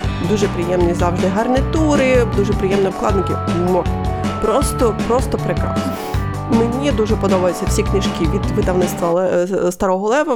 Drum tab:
CC |x-------|--------|--------|--------|
HH |-xxxxxxx|xxxxxxxo|xxxxxxxo|xxxxxxxo|
SD |--o---o-|--o---o-|--o---o-|--o---o-|
BD |o---oo--|oo-ooo--|o---oo--|oo-o-o--|

CC |--------|--------|
HH |xxxxxxxo|xxxxxxxo|
SD |--o---o-|--o---o-|
BD |o---oo--|oo-ooo--|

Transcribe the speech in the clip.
дуже приємні завжди гарнитури, дуже приємні обкладники. Просто, Просто прекрасно. Мені дуже подобаються всі книжки від видавництва е, Старого Лева.